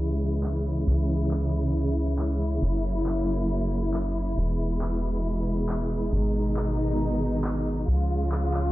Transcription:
0.00 0.85 C#2 medium
0.00 4.34 C#3 medium
0.00 2.59 E3 medium
0.00 2.58 G#3 medium
0.00 6.09 E4 medium
0.43 clap loud
0.87 2.60 C#2 medium
1.31 clap loud
2.19 clap loud
2.62 4.35 F#1 medium
2.62 4.36 F#3 medium
2.62 4.36 A#3 medium
3.06 clap loud
3.94 clap loud
4.38 6.11 E1 medium
4.38 6.11 B2 medium
4.38 6.11 E3 medium
4.38 7.85 G#3 medium
4.81 clap loud
5.69 clap loud
6.13 7.86 G#1 medium
6.13 7.86 B2 medium
6.13 7.86 D#3 medium
6.13 7.86 D#4 medium
6.57 clap loud
7.44 clap loud
7.88 8.71 C#2 medium
7.88 8.71 C#3 medium
7.88 8.71 F3 medium
7.88 8.71 G#3 medium
7.88 8.71 F4 medium
8.32 clap loud
8.54 clap medium

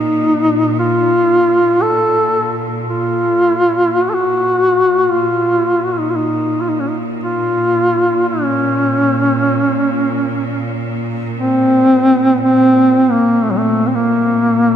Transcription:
0.00 5.13 A#2 soft
0.00 0.75 D#4 medium
0.79 1.83 F4 loud
1.82 2.64 A4 loud
2.90 4.03 F4 medium
4.01 4.11 F#4 medium
4.09 4.16 A4 medium
4.14 5.12 F#4 medium
5.10 5.85 F4 medium
5.14 14.76 A#2 soft
5.84 5.93 F#4 medium
5.92 6.01 F4 medium
6.00 6.12 D#4 medium
6.10 6.17 F4 medium
6.16 6.62 D#4 medium
6.61 6.71 F4 medium
6.69 6.81 D#4 medium
6.80 6.90 C#4 medium
6.89 6.98 D#4 medium
7.24 8.25 F4 medium
8.29 10.83 C#4 medium
11.40 12.38 C4 loud
12.41 13.12 C4 loud
13.11 13.45 A#3 medium
13.43 13.52 A3 medium
13.51 13.59 F#3 medium
13.58 13.88 A3 medium
13.87 13.96 C4 medium
13.94 14.76 A#3 medium

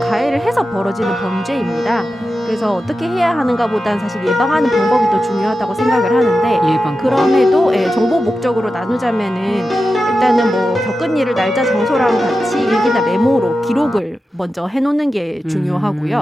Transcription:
0.00 0.33 A#2 medium
0.00 0.97 F3 medium
0.00 1.59 A#3 medium
0.00 1.07 F4 medium
0.33 2.83 A#2 medium
0.97 3.45 F3 medium
1.02 1.94 A#3 medium
1.59 2.21 A#3 medium
1.94 2.19 A3 medium
2.19 2.79 G#3 medium
2.19 4.53 A#3 medium
2.83 5.76 A#2 medium
3.45 3.91 F3 medium
3.91 6.41 F3 soft
4.27 4.64 A#4 medium
4.53 5.15 A#3 medium
4.65 4.72 A#4 medium
4.72 5.75 G#4 medium
5.15 7.01 A#3 medium
5.77 8.25 A#2 medium
5.77 5.94 A4 medium
5.94 6.21 A#4 medium
6.21 7.20 G#4 medium
6.41 8.88 F3 medium
7.01 7.64 A#3 medium
7.17 7.76 F#4 medium
7.64 9.47 A#3 medium
7.78 7.84 F#4 soft
7.85 8.79 F4 medium
8.26 10.73 A#2 medium
8.89 11.34 F3 medium
9.47 10.10 A#3 medium
9.70 9.95 F#4 medium
9.95 10.36 G#4 medium
10.10 11.98 A#3 medium
10.38 10.45 A#4 medium
10.45 10.52 G#4 medium
10.53 10.74 A#4 medium
10.73 13.21 A#2 medium
10.73 11.38 B4 medium
11.35 13.83 F3 medium
11.35 11.62 C#5 medium
11.63 11.79 B4 medium
11.80 11.93 A#4 medium
11.95 12.58 A#3 medium
11.95 12.06 G#4 medium
12.08 12.17 F#4 medium
12.19 12.29 F4 medium
12.29 12.39 F#4 medium
12.40 12.51 F4 medium
12.52 12.66 F#4 medium
12.58 13.99 A#3 medium
12.67 12.84 G#4 medium
12.85 13.99 A#4 medium
13.22 13.99 A#2 medium
13.84 13.99 F3 medium

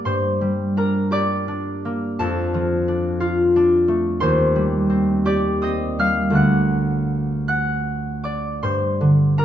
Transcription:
0.00 0.40 G3 soft
0.00 1.84 A#3 soft
0.00 1.10 G4 soft
0.00 0.77 A#4 soft
0.00 1.11 D5 soft
0.00 1.10 D6 medium
0.05 2.21 G2 soft
0.05 2.22 C5 soft
0.05 1.26 C6 medium
0.41 2.21 G3 soft
0.77 1.47 D4 soft
0.77 2.22 A#4 soft
0.77 2.21 A#5 medium
1.11 2.21 G4 soft
1.11 4.23 D5 medium
1.11 4.22 D6 medium
1.48 2.87 D4 soft
1.85 2.22 A#3 soft
2.19 4.23 F2 soft
2.19 4.24 A4 soft
2.19 4.23 A5 medium
2.54 4.23 F3 soft
2.88 3.55 D4 soft
3.20 4.23 F4 medium
3.56 4.24 D4 medium
3.88 4.23 A3 medium
4.20 6.38 D#2 medium
4.20 6.39 C5 medium
4.20 6.38 C6 medium
4.56 5.98 G3 soft
4.90 5.61 C4 soft
5.25 6.38 G4 soft
5.25 8.24 D5 medium
5.25 5.87 D6 medium
5.62 6.38 C4 soft
5.62 6.39 D#5 soft
5.62 6.38 D#6 medium
5.99 6.38 G3 soft
5.99 6.39 F5 medium
5.99 6.61 F6 medium
6.30 8.63 D2 soft
6.30 8.63 D3 soft
6.30 8.64 A3 soft
6.30 9.37 D4 soft
6.35 7.48 F#5 soft
6.35 7.47 F#6 medium
7.48 8.66 F#5 soft
7.48 8.66 F#6 medium
8.24 9.44 D5 soft
8.24 9.44 D6 medium
8.63 9.44 G2 soft
8.63 9.44 C5 soft
8.63 9.44 C6 medium
9.01 9.44 D3 soft
9.38 9.44 D4 soft
9.38 9.44 A#4 soft
9.38 9.44 A#5 medium

